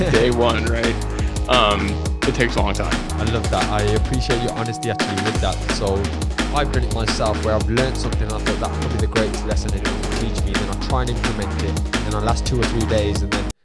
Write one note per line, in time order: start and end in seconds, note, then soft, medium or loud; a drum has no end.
0.00 0.31 G#1 loud
0.00 5.31 D#3 medium
0.00 5.31 F#3 medium
0.00 2.57 G#4 loud
0.06 snare soft
0.06 cabasa soft
0.15 snare loud
0.15 closed hi-hat medium
0.32 0.65 D#2 loud
0.32 closed hi-hat medium
0.32 cabasa medium
0.41 snare soft
0.49 snare medium
0.49 closed hi-hat medium
0.58 snare soft
0.67 kick loud
0.67 closed hi-hat medium
0.67 cabasa medium
0.76 snare soft
0.84 1.17 G#1 loud
0.84 snare loud
0.84 closed hi-hat medium
1.02 closed hi-hat medium
1.02 cabasa medium
1.10 closed hi-hat soft
1.19 1.69 G#1 loud
1.19 kick loud
1.19 closed hi-hat medium
1.28 closed hi-hat soft
1.36 kick medium
1.36 closed hi-hat medium
1.36 cabasa medium
1.45 cabasa soft
1.54 snare loud
1.54 closed hi-hat medium
1.71 2.04 D#2 loud
1.71 snare soft
1.71 closed hi-hat medium
1.71 closed hi-hat loud
1.71 cabasa medium
1.80 snare soft
1.88 closed hi-hat medium
2.06 kick loud
2.06 closed hi-hat medium
2.06 cabasa medium
2.23 2.56 G#1 loud
2.23 snare loud
2.23 closed hi-hat medium
2.40 closed hi-hat medium
2.40 cabasa medium
2.49 snare soft
2.58 3.08 G#1 medium
2.58 5.34 F#4 loud
2.58 kick loud
2.58 closed hi-hat medium
2.75 closed hi-hat medium
2.75 closed hi-hat loud
2.75 cabasa medium
2.84 snare soft
2.84 cabasa soft
2.92 snare loud
2.92 closed hi-hat medium
3.10 3.43 D#2 loud
3.10 closed hi-hat medium
3.10 closed hi-hat loud
3.10 cabasa medium
3.18 snare soft
3.27 snare medium
3.27 closed hi-hat medium
3.36 snare soft
3.44 kick loud
3.44 snare loud
3.44 closed hi-hat medium
3.44 cabasa medium
3.53 snare medium
3.53 closed hi-hat medium
3.57 snare medium
3.57 closed hi-hat medium
3.62 3.95 G#1 loud
3.62 snare loud
3.62 closed hi-hat medium
3.79 snare loud
3.79 closed hi-hat medium
3.79 cabasa medium
3.88 snare loud
3.88 closed hi-hat medium
3.96 4.47 G#1 loud
3.96 kick loud
3.96 closed hi-hat medium
3.96 closed hi-hat loud
4.05 snare soft
4.05 closed hi-hat soft
4.14 kick medium
4.14 closed hi-hat loud
4.14 closed hi-hat medium
4.14 cabasa medium
4.22 cabasa soft
4.31 snare loud
4.31 closed hi-hat medium
4.48 snare soft
4.48 closed hi-hat medium
4.48 closed hi-hat loud
4.48 cabasa medium
4.57 snare soft
4.66 closed hi-hat medium
4.74 cabasa soft
4.83 closed hi-hat medium
4.83 closed hi-hat loud
4.83 cabasa medium
5.00 snare loud
5.00 closed hi-hat medium
5.09 snare medium
5.18 snare medium
5.18 closed hi-hat loud
5.18 closed hi-hat medium
5.18 cabasa medium
5.26 snare medium
5.35 5.86 G#1 loud
5.35 13.51 D#3 medium
5.35 13.51 G#3 medium
5.35 10.88 G#4 loud
5.35 kick loud
5.35 closed hi-hat medium
5.35 crash loud
5.52 closed hi-hat loud
5.52 closed hi-hat medium
5.52 cabasa medium
5.61 snare soft
5.61 cabasa soft
5.70 snare loud
5.70 closed hi-hat medium
5.87 6.20 D#2 loud
5.87 closed hi-hat loud
5.87 closed hi-hat medium
5.87 cabasa medium
5.96 snare soft
6.04 snare medium
6.04 closed hi-hat medium
6.13 snare soft
6.22 kick loud
6.22 closed hi-hat loud
6.22 closed hi-hat medium
6.22 cabasa medium
6.30 snare soft
6.39 6.72 G#1 loud
6.39 snare loud
6.39 closed hi-hat medium
6.56 closed hi-hat medium
6.56 closed hi-hat loud
6.56 cabasa medium
6.65 closed hi-hat soft
6.74 7.24 G#1 loud
6.74 kick loud
6.74 closed hi-hat medium
6.82 closed hi-hat soft
6.91 kick medium
6.91 closed hi-hat medium
6.91 cabasa medium
7.00 cabasa soft
7.08 snare loud
7.08 closed hi-hat medium
7.26 7.59 D#2 loud
7.26 snare soft
7.26 closed hi-hat medium
7.26 closed hi-hat loud
7.26 cabasa medium
7.35 snare soft
7.43 closed hi-hat medium
7.60 kick loud
7.60 closed hi-hat loud
7.60 closed hi-hat medium
7.60 cabasa medium
7.78 8.11 G#1 loud
7.78 snare loud
7.78 closed hi-hat medium
7.95 closed hi-hat medium
7.95 cabasa medium
8.04 snare soft
8.12 8.63 G#1 medium
8.12 kick loud
8.12 closed hi-hat medium
8.30 closed hi-hat medium
8.30 cabasa medium
8.39 snare soft
8.39 cabasa soft
8.47 snare loud
8.47 closed hi-hat medium
8.65 8.98 D#2 loud
8.65 closed hi-hat medium
8.65 cabasa medium
8.73 snare soft
8.82 snare medium
8.82 closed hi-hat medium
8.91 snare soft
8.99 kick loud
8.99 closed hi-hat loud
8.99 closed hi-hat medium
8.99 cabasa medium
9.17 9.50 G#1 loud
9.17 snare loud
9.17 closed hi-hat medium
9.25 snare soft
9.34 snare loud
9.34 closed hi-hat medium
9.34 cabasa medium
9.51 10.02 G#1 loud
9.51 kick loud
9.51 closed hi-hat medium
9.60 closed hi-hat soft
9.69 kick medium
9.69 closed hi-hat medium
9.69 cabasa medium
9.77 cabasa soft
9.86 snare loud
9.86 closed hi-hat medium
10.03 10.89 F#1 loud
10.03 snare loud
10.03 snare soft
10.03 closed hi-hat medium
10.03 cabasa medium
10.12 snare medium
10.12 snare soft
10.12 closed hi-hat medium
10.16 snare loud
10.16 closed hi-hat medium
10.21 closed hi-hat medium
10.38 kick loud
10.38 closed hi-hat medium
10.38 cabasa medium
10.47 cabasa soft
10.55 snare loud
10.55 closed hi-hat medium
10.73 closed hi-hat medium
10.73 cabasa medium
10.81 snare soft
10.90 11.41 G#1 medium
10.90 13.51 D#4 medium
10.90 kick loud
10.90 closed hi-hat medium
11.07 closed hi-hat medium
11.07 cabasa medium
11.16 snare soft
11.16 cabasa soft
11.25 snare loud
11.25 closed hi-hat medium
11.42 11.75 D#2 loud
11.42 closed hi-hat medium
11.42 cabasa medium
11.51 snare soft
11.59 snare medium
11.59 closed hi-hat medium
11.68 snare soft
11.77 kick loud
11.77 closed hi-hat medium
11.77 cabasa medium
11.85 snare soft
11.94 12.27 G#1 loud
11.94 snare loud
11.94 closed hi-hat medium
12.11 closed hi-hat medium
12.11 cabasa medium
12.20 closed hi-hat soft
12.29 12.79 G#1 loud
12.29 kick loud
12.29 closed hi-hat medium
12.37 closed hi-hat soft
12.46 kick medium
12.46 closed hi-hat medium
12.46 cabasa medium
12.55 cabasa soft
12.63 snare loud
12.63 closed hi-hat medium
12.81 13.14 D#2 loud
12.81 snare soft
12.81 closed hi-hat medium
12.81 closed hi-hat loud
12.81 cabasa medium
12.89 snare soft
12.98 closed hi-hat medium
13.15 kick loud
13.15 closed hi-hat medium
13.15 closed hi-hat loud
13.15 cabasa medium
13.33 13.51 G#1 loud
13.33 snare loud
13.33 closed hi-hat medium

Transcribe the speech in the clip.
day one, right? Um, it takes a long time. I love that. I appreciate your honesty actually with that. So I've done it myself where I've learned something and I thought that's probably the greatest lesson anyone can teach me. Then I try and implement it and I last two or three days and then